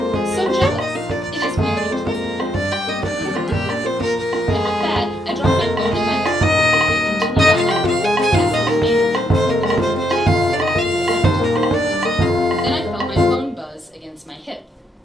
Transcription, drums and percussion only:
0.14 bodhran
0.31 bodhran
0.46 bodhran
0.62 bodhran
0.79 bodhran
1.09 bodhran
1.27 bodhran
1.42 bodhran
1.57 bodhran
2.07 bodhran
2.25 bodhran
2.40 bodhran
2.54 bodhran
2.72 bodhran
3.03 bodhran
3.21 bodhran
3.36 bodhran
3.52 bodhran
3.69 bodhran
4.01 bodhran
4.18 bodhran
4.33 bodhran
4.48 bodhran
4.65 bodhran
4.81 bodhran
4.96 bodhran
5.14 bodhran
5.29 bodhran
5.44 bodhran
5.62 bodhran
5.77 bodhran
5.85 bodhran
5.93 bodhran
6.02 bodhran
6.26 bodhran
6.41 bodhran
6.58 bodhran
6.73 bodhran
6.81 bodhran
6.88 bodhran
6.97 bodhran
7.22 bodhran
7.37 bodhran
7.54 bodhran
7.69 bodhran
7.76 bodhran
7.84 bodhran
7.94 bodhran
8.17 bodhran
8.33 bodhran
8.51 bodhran
8.67 bodhran
8.82 bodhran
8.91 bodhran
9.15 bodhran
9.30 bodhran
9.49 bodhran
9.63 bodhran
9.70 bodhran
9.78 bodhran
9.87 bodhran
10.11 bodhran
10.26 bodhran
10.44 bodhran
10.60 bodhran
10.68 bodhran
10.76 bodhran
10.84 bodhran
11.08 bodhran
11.24 bodhran
11.41 bodhran
11.56 bodhran
11.63 bodhran
11.71 bodhran
11.79 bodhran
12.03 bodhran
12.19 bodhran
12.37 bodhran
12.51 bodhran
12.59 bodhran
12.67 bodhran
12.76 bodhran
13.00 bodhran
13.16 bodhran

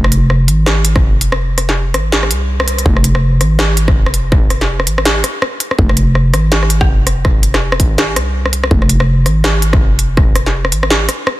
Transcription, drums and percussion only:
0.04 cross-stick
0.12 closed hi-hat
0.30 cross-stick
0.48 closed hi-hat
0.66 cross-stick, snare
0.85 closed hi-hat
0.96 kick, cross-stick
1.21 closed hi-hat
1.32 cross-stick
1.58 cross-stick, closed hi-hat
1.69 snare
1.94 cross-stick, closed hi-hat
2.12 snare
2.23 cross-stick
2.31 closed hi-hat
2.60 cross-stick
2.68 closed hi-hat
2.79 closed hi-hat
2.86 kick
2.97 cross-stick
3.04 closed hi-hat
3.15 cross-stick
3.41 cross-stick, closed hi-hat
3.59 cross-stick, snare
3.77 closed hi-hat
3.88 kick, cross-stick
4.06 cross-stick
4.14 closed hi-hat
4.32 kick, cross-stick
4.50 cross-stick, closed hi-hat
4.61 snare
4.80 cross-stick
4.87 closed hi-hat
4.98 cross-stick
5.05 snare
5.24 cross-stick, closed hi-hat
5.42 cross-stick
5.60 closed hi-hat
5.71 cross-stick
5.79 kick
5.89 cross-stick
5.97 closed hi-hat
6.15 cross-stick
6.34 cross-stick, closed hi-hat
6.52 snare
6.63 cross-stick
6.70 closed hi-hat
6.81 kick, cross-stick
7.07 cross-stick, closed hi-hat
7.25 kick, cross-stick
7.43 closed hi-hat
7.54 cross-stick, snare
7.72 cross-stick
7.80 kick, closed hi-hat
7.98 cross-stick, snare
8.16 cross-stick, closed hi-hat
8.46 cross-stick
8.53 closed hi-hat
8.64 cross-stick
8.71 kick
8.82 cross-stick
8.89 closed hi-hat
9.00 cross-stick
9.26 cross-stick, closed hi-hat
9.44 cross-stick, snare
9.62 closed hi-hat
9.73 kick, cross-stick
9.99 closed hi-hat
10.17 kick, cross-stick
10.36 cross-stick, closed hi-hat
10.46 snare
10.65 cross-stick
10.72 closed hi-hat
10.83 cross-stick
10.90 snare
11.09 cross-stick, closed hi-hat
11.27 cross-stick

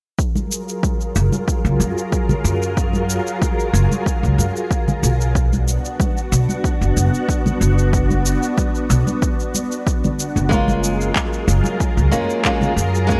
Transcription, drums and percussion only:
0.19 kick, shaker
0.36 high conga, shaker
0.52 shaker
0.69 shaker
0.83 kick, high conga, shaker
1.01 shaker
1.16 shaker
1.32 high conga, shaker
1.48 kick, shaker
1.66 shaker
1.80 high conga, shaker
1.98 shaker
2.12 kick, shaker
2.29 high conga, low conga, shaker
2.45 shaker
2.62 shaker
2.77 kick, shaker
2.93 high conga, shaker
3.10 shaker
3.27 shaker
3.42 kick, high conga, shaker
3.60 shaker
3.75 shaker
3.92 high conga, shaker
4.06 kick, shaker
4.24 shaker
4.38 high conga, shaker
4.56 shaker
4.71 kick, shaker
4.88 high conga, low conga, shaker
5.04 shaker
5.21 shaker
5.35 kick, shaker
5.53 high conga, shaker
5.68 shaker
5.85 shaker
6.00 kick, high conga, shaker
6.17 shaker
6.33 shaker
6.49 high conga, shaker
6.64 kick, shaker
6.82 shaker
6.97 high conga, shaker
7.14 shaker
7.29 kick, shaker
7.46 high conga, low conga, shaker
7.62 shaker
7.79 shaker
7.93 kick, shaker
8.10 high conga, shaker
8.26 shaker
8.43 shaker
8.58 kick, high conga, shaker
8.75 shaker
8.90 shaker
9.07 high conga, shaker
9.22 kick, shaker
9.40 shaker
9.55 high conga, shaker
9.72 shaker
9.87 kick, shaker
10.04 high conga, low conga, shaker
10.20 shaker
10.37 shaker
10.51 kick, shaker
10.68 high conga, shaker
10.84 shaker
11.01 shaker
11.16 kick, clap, high conga, shaker
11.33 shaker
11.48 shaker
11.64 high conga, shaker
11.80 kick, shaker
11.98 shaker
12.11 high conga, shaker
12.30 shaker
12.45 kick, clap, shaker
12.61 high conga, low conga, shaker
12.78 shaker
12.95 shaker
13.09 kick, shaker

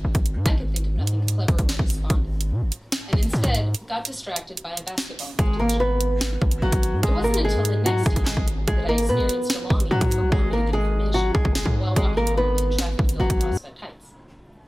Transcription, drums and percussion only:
0.15 kick, closed hi-hat
0.26 closed hi-hat
0.46 kick, closed hi-hat
0.76 closed hi-hat
1.07 closed hi-hat
1.28 closed hi-hat
1.48 kick, closed hi-hat
1.59 kick, closed hi-hat
1.69 snare
1.79 kick
1.90 closed hi-hat
2.10 kick, closed hi-hat
2.41 closed hi-hat
2.72 closed hi-hat
2.92 snare, closed hi-hat
3.13 kick
3.23 closed hi-hat
3.44 kick, closed hi-hat
3.55 closed hi-hat
3.74 closed hi-hat
4.05 closed hi-hat
4.36 closed hi-hat
4.57 closed hi-hat
4.77 closed hi-hat
4.88 closed hi-hat
4.98 snare
5.19 open hi-hat
5.39 kick, closed hi-hat
5.69 closed hi-hat
6.01 closed hi-hat
6.21 snare, closed hi-hat
6.42 kick
6.51 closed hi-hat
6.72 kick, closed hi-hat
6.83 closed hi-hat
7.03 kick, closed hi-hat
7.34 closed hi-hat
7.65 closed hi-hat
7.86 closed hi-hat
8.06 kick, closed hi-hat
8.16 kick, closed hi-hat
8.26 snare
8.37 kick
8.48 closed hi-hat
8.68 kick, closed hi-hat
8.98 closed hi-hat
9.29 closed hi-hat
9.50 snare, closed hi-hat
9.70 kick
9.80 closed hi-hat
10.01 kick, closed hi-hat
10.12 closed hi-hat
10.32 kick
11.35 kick
11.45 kick
11.55 snare
11.66 kick
11.96 kick, closed hi-hat
12.27 closed hi-hat
12.58 closed hi-hat
12.79 snare, closed hi-hat
12.99 kick
13.09 closed hi-hat
13.30 kick, closed hi-hat
13.41 closed hi-hat

